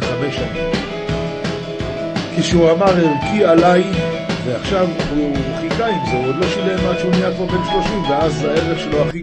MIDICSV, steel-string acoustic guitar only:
0, 0, Header, 1, 2, 480
1, 0, Start_track
1, 0, Tempo, 356083
1, 1468, Time_signature, 4, 2, 24, 8
1, 12276, End_track
2, 0, Start_track
2, 0, Title_t, "Steel-string acoustic guitar"
2, 0, Program_c, 0, 25
2, 4, Note_on_c, 0, 52, 66
2, 23, Note_on_c, 0, 55, 66
2, 30, Note_on_c, 0, 61, 62
2, 52, Note_on_c, 0, 64, 69
2, 240, Note_off_c, 0, 64, 0
2, 255, Note_off_c, 0, 52, 0
2, 256, Note_on_c, 0, 64, 48
2, 259, Note_off_c, 0, 61, 0
2, 265, Note_off_c, 0, 55, 0
2, 276, Note_on_c, 0, 61, 44
2, 294, Note_on_c, 0, 55, 41
2, 502, Note_off_c, 0, 64, 0
2, 507, Note_on_c, 0, 45, 81
2, 510, Note_off_c, 0, 55, 0
2, 511, Note_off_c, 0, 61, 0
2, 513, Note_on_c, 0, 52, 86
2, 525, Note_on_c, 0, 61, 88
2, 526, Note_on_c, 0, 55, 90
2, 526, Note_on_c, 0, 64, 95
2, 737, Note_off_c, 0, 64, 0
2, 747, Note_off_c, 0, 45, 0
2, 750, Note_off_c, 0, 52, 0
2, 750, Note_off_c, 0, 61, 0
2, 754, Note_on_c, 0, 64, 63
2, 757, Note_off_c, 0, 55, 0
2, 766, Note_on_c, 0, 61, 49
2, 779, Note_on_c, 0, 55, 45
2, 954, Note_off_c, 0, 55, 0
2, 956, Note_on_c, 0, 52, 60
2, 971, Note_on_c, 0, 55, 75
2, 977, Note_off_c, 0, 61, 0
2, 983, Note_off_c, 0, 64, 0
2, 994, Note_on_c, 0, 61, 74
2, 1000, Note_on_c, 0, 64, 66
2, 1176, Note_off_c, 0, 64, 0
2, 1192, Note_on_c, 0, 64, 64
2, 1205, Note_off_c, 0, 61, 0
2, 1212, Note_off_c, 0, 52, 0
2, 1219, Note_off_c, 0, 55, 0
2, 1221, Note_on_c, 0, 61, 59
2, 1241, Note_on_c, 0, 55, 46
2, 1441, Note_on_c, 0, 40, 89
2, 1450, Note_off_c, 0, 64, 0
2, 1450, Note_on_c, 0, 52, 83
2, 1453, Note_on_c, 0, 47, 84
2, 1457, Note_off_c, 0, 55, 0
2, 1462, Note_off_c, 0, 61, 0
2, 1462, Note_on_c, 0, 56, 84
2, 1467, Note_on_c, 0, 62, 90
2, 1472, Note_on_c, 0, 64, 90
2, 1662, Note_off_c, 0, 64, 0
2, 1678, Note_on_c, 0, 64, 50
2, 1681, Note_off_c, 0, 62, 0
2, 1689, Note_off_c, 0, 56, 0
2, 1694, Note_off_c, 0, 40, 0
2, 1697, Note_on_c, 0, 62, 53
2, 1699, Note_off_c, 0, 52, 0
2, 1700, Note_off_c, 0, 47, 0
2, 1705, Note_on_c, 0, 56, 50
2, 1718, Note_on_c, 0, 52, 44
2, 1905, Note_off_c, 0, 52, 0
2, 1922, Note_on_c, 0, 52, 72
2, 1923, Note_off_c, 0, 56, 0
2, 1933, Note_off_c, 0, 64, 0
2, 1939, Note_on_c, 0, 56, 74
2, 1942, Note_off_c, 0, 62, 0
2, 1956, Note_on_c, 0, 62, 71
2, 1963, Note_on_c, 0, 64, 75
2, 2147, Note_off_c, 0, 64, 0
2, 2161, Note_off_c, 0, 62, 0
2, 2164, Note_on_c, 0, 64, 55
2, 2172, Note_off_c, 0, 56, 0
2, 2175, Note_off_c, 0, 52, 0
2, 2177, Note_on_c, 0, 62, 52
2, 2189, Note_on_c, 0, 56, 51
2, 2195, Note_on_c, 0, 52, 53
2, 2407, Note_off_c, 0, 52, 0
2, 2407, Note_off_c, 0, 56, 0
2, 2412, Note_on_c, 0, 40, 101
2, 2416, Note_off_c, 0, 62, 0
2, 2416, Note_off_c, 0, 64, 0
2, 2416, Note_on_c, 0, 47, 93
2, 2423, Note_on_c, 0, 52, 93
2, 2423, Note_on_c, 0, 56, 97
2, 2432, Note_on_c, 0, 62, 98
2, 2433, Note_on_c, 0, 64, 102
2, 2637, Note_off_c, 0, 64, 0
2, 2653, Note_on_c, 0, 64, 66
2, 2657, Note_off_c, 0, 62, 0
2, 2660, Note_off_c, 0, 40, 0
2, 2662, Note_off_c, 0, 47, 0
2, 2666, Note_off_c, 0, 52, 0
2, 2666, Note_off_c, 0, 56, 0
2, 2673, Note_on_c, 0, 62, 65
2, 2689, Note_on_c, 0, 56, 58
2, 2702, Note_on_c, 0, 52, 54
2, 2870, Note_off_c, 0, 52, 0
2, 2886, Note_off_c, 0, 56, 0
2, 2886, Note_on_c, 0, 52, 76
2, 2901, Note_off_c, 0, 64, 0
2, 2902, Note_on_c, 0, 56, 74
2, 2903, Note_off_c, 0, 62, 0
2, 2919, Note_on_c, 0, 62, 77
2, 2923, Note_on_c, 0, 64, 80
2, 3110, Note_off_c, 0, 64, 0
2, 3118, Note_off_c, 0, 62, 0
2, 3127, Note_on_c, 0, 64, 65
2, 3132, Note_off_c, 0, 56, 0
2, 3134, Note_on_c, 0, 62, 59
2, 3137, Note_off_c, 0, 52, 0
2, 3148, Note_on_c, 0, 56, 59
2, 3163, Note_on_c, 0, 52, 57
2, 3350, Note_off_c, 0, 52, 0
2, 3365, Note_on_c, 0, 45, 86
2, 3366, Note_on_c, 0, 52, 84
2, 3371, Note_off_c, 0, 56, 0
2, 3371, Note_off_c, 0, 64, 0
2, 3377, Note_off_c, 0, 62, 0
2, 3377, Note_on_c, 0, 55, 101
2, 3383, Note_on_c, 0, 61, 92
2, 3387, Note_on_c, 0, 64, 100
2, 3581, Note_off_c, 0, 64, 0
2, 3597, Note_on_c, 0, 64, 56
2, 3607, Note_off_c, 0, 61, 0
2, 3617, Note_off_c, 0, 45, 0
2, 3617, Note_off_c, 0, 52, 0
2, 3623, Note_off_c, 0, 55, 0
2, 3623, Note_on_c, 0, 61, 51
2, 3640, Note_on_c, 0, 55, 52
2, 3853, Note_off_c, 0, 64, 0
2, 3855, Note_off_c, 0, 55, 0
2, 3861, Note_on_c, 0, 52, 66
2, 3866, Note_off_c, 0, 61, 0
2, 3871, Note_on_c, 0, 55, 63
2, 3880, Note_on_c, 0, 61, 78
2, 3894, Note_on_c, 0, 64, 75
2, 4077, Note_off_c, 0, 64, 0
2, 4090, Note_off_c, 0, 61, 0
2, 4093, Note_on_c, 0, 64, 48
2, 4105, Note_off_c, 0, 52, 0
2, 4106, Note_on_c, 0, 61, 41
2, 4110, Note_off_c, 0, 55, 0
2, 4124, Note_on_c, 0, 55, 48
2, 4316, Note_off_c, 0, 55, 0
2, 4321, Note_off_c, 0, 61, 0
2, 4321, Note_on_c, 0, 45, 85
2, 4327, Note_on_c, 0, 52, 90
2, 4332, Note_on_c, 0, 55, 86
2, 4337, Note_off_c, 0, 64, 0
2, 4337, Note_on_c, 0, 61, 89
2, 4353, Note_on_c, 0, 64, 80
2, 4547, Note_off_c, 0, 64, 0
2, 4563, Note_on_c, 0, 64, 58
2, 4567, Note_off_c, 0, 61, 0
2, 4575, Note_off_c, 0, 45, 0
2, 4578, Note_off_c, 0, 52, 0
2, 4581, Note_off_c, 0, 55, 0
2, 4583, Note_on_c, 0, 61, 51
2, 4595, Note_on_c, 0, 55, 48
2, 4810, Note_off_c, 0, 55, 0
2, 4812, Note_on_c, 0, 52, 65
2, 4816, Note_off_c, 0, 64, 0
2, 4820, Note_off_c, 0, 61, 0
2, 4827, Note_on_c, 0, 55, 64
2, 4836, Note_on_c, 0, 61, 69
2, 4853, Note_on_c, 0, 64, 71
2, 5032, Note_off_c, 0, 64, 0
2, 5048, Note_on_c, 0, 64, 52
2, 5056, Note_off_c, 0, 61, 0
2, 5061, Note_off_c, 0, 52, 0
2, 5068, Note_off_c, 0, 55, 0
2, 5072, Note_on_c, 0, 61, 59
2, 5092, Note_on_c, 0, 55, 45
2, 5290, Note_on_c, 0, 45, 74
2, 5295, Note_off_c, 0, 55, 0
2, 5299, Note_off_c, 0, 64, 0
2, 5300, Note_on_c, 0, 52, 90
2, 5307, Note_off_c, 0, 61, 0
2, 5311, Note_on_c, 0, 55, 86
2, 5322, Note_on_c, 0, 64, 95
2, 5323, Note_on_c, 0, 61, 95
2, 5513, Note_off_c, 0, 64, 0
2, 5529, Note_on_c, 0, 64, 54
2, 5535, Note_off_c, 0, 61, 0
2, 5540, Note_off_c, 0, 45, 0
2, 5544, Note_off_c, 0, 52, 0
2, 5550, Note_off_c, 0, 55, 0
2, 5551, Note_on_c, 0, 61, 44
2, 5579, Note_on_c, 0, 55, 45
2, 5763, Note_off_c, 0, 55, 0
2, 5779, Note_off_c, 0, 64, 0
2, 5779, Note_on_c, 0, 52, 62
2, 5779, Note_on_c, 0, 55, 64
2, 5785, Note_off_c, 0, 61, 0
2, 5801, Note_on_c, 0, 61, 65
2, 5802, Note_on_c, 0, 64, 63
2, 5992, Note_off_c, 0, 64, 0
2, 6008, Note_on_c, 0, 64, 45
2, 6011, Note_off_c, 0, 61, 0
2, 6024, Note_off_c, 0, 52, 0
2, 6024, Note_off_c, 0, 55, 0
2, 6028, Note_on_c, 0, 61, 50
2, 6045, Note_on_c, 0, 55, 42
2, 6244, Note_off_c, 0, 55, 0
2, 6251, Note_off_c, 0, 61, 0
2, 6252, Note_on_c, 0, 45, 96
2, 6254, Note_on_c, 0, 52, 94
2, 6258, Note_off_c, 0, 64, 0
2, 6261, Note_on_c, 0, 55, 95
2, 6268, Note_on_c, 0, 61, 112
2, 6275, Note_on_c, 0, 64, 105
2, 6464, Note_off_c, 0, 64, 0
2, 6480, Note_on_c, 0, 64, 72
2, 6488, Note_off_c, 0, 61, 0
2, 6501, Note_off_c, 0, 45, 0
2, 6502, Note_off_c, 0, 52, 0
2, 6504, Note_on_c, 0, 61, 62
2, 6505, Note_off_c, 0, 55, 0
2, 6521, Note_on_c, 0, 55, 56
2, 6720, Note_on_c, 0, 52, 79
2, 6721, Note_off_c, 0, 55, 0
2, 6733, Note_off_c, 0, 61, 0
2, 6735, Note_off_c, 0, 64, 0
2, 6737, Note_on_c, 0, 55, 78
2, 6749, Note_on_c, 0, 61, 72
2, 6760, Note_on_c, 0, 64, 76
2, 6951, Note_off_c, 0, 64, 0
2, 6968, Note_on_c, 0, 64, 59
2, 6974, Note_off_c, 0, 52, 0
2, 6980, Note_off_c, 0, 61, 0
2, 6983, Note_off_c, 0, 55, 0
2, 6997, Note_on_c, 0, 61, 63
2, 7014, Note_on_c, 0, 55, 53
2, 7195, Note_off_c, 0, 55, 0
2, 7197, Note_on_c, 0, 45, 98
2, 7205, Note_off_c, 0, 61, 0
2, 7210, Note_on_c, 0, 52, 96
2, 7211, Note_on_c, 0, 55, 99
2, 7212, Note_off_c, 0, 64, 0
2, 7221, Note_on_c, 0, 61, 102
2, 7228, Note_on_c, 0, 64, 102
2, 7421, Note_off_c, 0, 64, 0
2, 7431, Note_off_c, 0, 61, 0
2, 7437, Note_on_c, 0, 64, 65
2, 7447, Note_on_c, 0, 61, 54
2, 7453, Note_off_c, 0, 45, 0
2, 7453, Note_off_c, 0, 55, 0
2, 7459, Note_off_c, 0, 52, 0
2, 7469, Note_on_c, 0, 55, 49
2, 7671, Note_off_c, 0, 55, 0
2, 7671, Note_on_c, 0, 52, 80
2, 7678, Note_off_c, 0, 61, 0
2, 7687, Note_on_c, 0, 55, 66
2, 7693, Note_off_c, 0, 64, 0
2, 7694, Note_on_c, 0, 61, 75
2, 7710, Note_on_c, 0, 64, 74
2, 7897, Note_off_c, 0, 64, 0
2, 7913, Note_on_c, 0, 64, 55
2, 7915, Note_off_c, 0, 61, 0
2, 7930, Note_off_c, 0, 52, 0
2, 7931, Note_off_c, 0, 55, 0
2, 7931, Note_on_c, 0, 61, 50
2, 7948, Note_on_c, 0, 55, 40
2, 8159, Note_off_c, 0, 55, 0
2, 8167, Note_off_c, 0, 61, 0
2, 8167, Note_on_c, 0, 45, 86
2, 8171, Note_off_c, 0, 64, 0
2, 8175, Note_on_c, 0, 55, 80
2, 8176, Note_on_c, 0, 52, 72
2, 8183, Note_on_c, 0, 61, 82
2, 8197, Note_on_c, 0, 64, 98
2, 8379, Note_off_c, 0, 64, 0
2, 8395, Note_off_c, 0, 61, 0
2, 8395, Note_on_c, 0, 64, 59
2, 8411, Note_on_c, 0, 61, 60
2, 8417, Note_off_c, 0, 55, 0
2, 8418, Note_off_c, 0, 45, 0
2, 8422, Note_off_c, 0, 52, 0
2, 8433, Note_on_c, 0, 55, 49
2, 8646, Note_on_c, 0, 52, 68
2, 8650, Note_off_c, 0, 55, 0
2, 8651, Note_off_c, 0, 61, 0
2, 8652, Note_off_c, 0, 64, 0
2, 8666, Note_on_c, 0, 55, 72
2, 8667, Note_on_c, 0, 61, 67
2, 8686, Note_on_c, 0, 64, 76
2, 8865, Note_off_c, 0, 64, 0
2, 8881, Note_on_c, 0, 64, 59
2, 8885, Note_off_c, 0, 61, 0
2, 8897, Note_off_c, 0, 52, 0
2, 8901, Note_on_c, 0, 61, 48
2, 8904, Note_off_c, 0, 55, 0
2, 8921, Note_on_c, 0, 55, 44
2, 9121, Note_on_c, 0, 40, 90
2, 9129, Note_on_c, 0, 47, 98
2, 9134, Note_on_c, 0, 52, 87
2, 9135, Note_off_c, 0, 64, 0
2, 9137, Note_off_c, 0, 55, 0
2, 9137, Note_off_c, 0, 61, 0
2, 9143, Note_on_c, 0, 56, 95
2, 9143, Note_on_c, 0, 62, 98
2, 9154, Note_on_c, 0, 64, 90
2, 9352, Note_off_c, 0, 64, 0
2, 9364, Note_off_c, 0, 62, 0
2, 9368, Note_on_c, 0, 64, 56
2, 9375, Note_off_c, 0, 40, 0
2, 9378, Note_off_c, 0, 56, 0
2, 9379, Note_off_c, 0, 47, 0
2, 9380, Note_on_c, 0, 62, 47
2, 9381, Note_off_c, 0, 52, 0
2, 9395, Note_on_c, 0, 56, 50
2, 9406, Note_on_c, 0, 52, 41
2, 9605, Note_off_c, 0, 52, 0
2, 9618, Note_off_c, 0, 64, 0
2, 9621, Note_on_c, 0, 52, 60
2, 9622, Note_off_c, 0, 56, 0
2, 9624, Note_off_c, 0, 62, 0
2, 9638, Note_on_c, 0, 56, 59
2, 9658, Note_on_c, 0, 62, 65
2, 9660, Note_on_c, 0, 64, 68
2, 9838, Note_off_c, 0, 64, 0
2, 9851, Note_off_c, 0, 62, 0
2, 9855, Note_on_c, 0, 64, 50
2, 9865, Note_off_c, 0, 52, 0
2, 9866, Note_off_c, 0, 56, 0
2, 9868, Note_on_c, 0, 62, 46
2, 9882, Note_on_c, 0, 56, 45
2, 9889, Note_on_c, 0, 52, 43
2, 10087, Note_off_c, 0, 52, 0
2, 10092, Note_off_c, 0, 62, 0
2, 10094, Note_on_c, 0, 40, 78
2, 10096, Note_off_c, 0, 56, 0
2, 10100, Note_on_c, 0, 47, 82
2, 10102, Note_off_c, 0, 64, 0
2, 10103, Note_on_c, 0, 52, 86
2, 10108, Note_on_c, 0, 62, 94
2, 10112, Note_on_c, 0, 56, 82
2, 10123, Note_on_c, 0, 64, 90
2, 10319, Note_off_c, 0, 64, 0
2, 10335, Note_on_c, 0, 64, 64
2, 10338, Note_off_c, 0, 62, 0
2, 10341, Note_off_c, 0, 40, 0
2, 10344, Note_off_c, 0, 47, 0
2, 10345, Note_off_c, 0, 56, 0
2, 10346, Note_off_c, 0, 52, 0
2, 10354, Note_on_c, 0, 62, 52
2, 10361, Note_on_c, 0, 56, 60
2, 10375, Note_on_c, 0, 52, 49
2, 10572, Note_off_c, 0, 52, 0
2, 10582, Note_off_c, 0, 56, 0
2, 10582, Note_off_c, 0, 64, 0
2, 10588, Note_on_c, 0, 52, 63
2, 10591, Note_off_c, 0, 62, 0
2, 10598, Note_on_c, 0, 56, 68
2, 10613, Note_on_c, 0, 62, 64
2, 10629, Note_on_c, 0, 64, 65
2, 10798, Note_off_c, 0, 64, 0
2, 10814, Note_on_c, 0, 64, 58
2, 10815, Note_off_c, 0, 62, 0
2, 10827, Note_off_c, 0, 56, 0
2, 10828, Note_off_c, 0, 52, 0
2, 10831, Note_on_c, 0, 62, 49
2, 10843, Note_on_c, 0, 56, 53
2, 10859, Note_on_c, 0, 52, 43
2, 11061, Note_off_c, 0, 64, 0
2, 11062, Note_on_c, 0, 47, 79
2, 11069, Note_off_c, 0, 52, 0
2, 11070, Note_off_c, 0, 62, 0
2, 11075, Note_on_c, 0, 51, 77
2, 11076, Note_off_c, 0, 56, 0
2, 11082, Note_on_c, 0, 57, 89
2, 11084, Note_on_c, 0, 59, 96
2, 11084, Note_on_c, 0, 66, 84
2, 11270, Note_off_c, 0, 66, 0
2, 11286, Note_on_c, 0, 66, 61
2, 11299, Note_off_c, 0, 59, 0
2, 11305, Note_off_c, 0, 47, 0
2, 11305, Note_off_c, 0, 57, 0
2, 11311, Note_off_c, 0, 51, 0
2, 11316, Note_on_c, 0, 59, 50
2, 11321, Note_on_c, 0, 57, 42
2, 11530, Note_off_c, 0, 57, 0
2, 11533, Note_on_c, 0, 51, 62
2, 11534, Note_off_c, 0, 59, 0
2, 11537, Note_off_c, 0, 66, 0
2, 11546, Note_on_c, 0, 57, 66
2, 11550, Note_on_c, 0, 59, 63
2, 11568, Note_on_c, 0, 66, 63
2, 11767, Note_off_c, 0, 66, 0
2, 11781, Note_off_c, 0, 51, 0
2, 11783, Note_on_c, 0, 66, 53
2, 11787, Note_off_c, 0, 57, 0
2, 11789, Note_off_c, 0, 59, 0
2, 11812, Note_on_c, 0, 59, 47
2, 11823, Note_on_c, 0, 57, 38
2, 12026, Note_off_c, 0, 66, 0
2, 12031, Note_off_c, 0, 57, 0
2, 12035, Note_off_c, 0, 59, 0
2, 12038, Note_on_c, 0, 47, 78
2, 12039, Note_on_c, 0, 51, 91
2, 12047, Note_on_c, 0, 57, 85
2, 12051, Note_on_c, 0, 59, 88
2, 12057, Note_on_c, 0, 66, 90
2, 12236, Note_off_c, 0, 66, 0
2, 12254, Note_off_c, 0, 59, 0
2, 12273, Note_off_c, 0, 47, 0
2, 12274, Note_off_c, 0, 51, 0
2, 12276, Note_off_c, 0, 57, 0
2, 12276, End_track
0, 0, End_of_file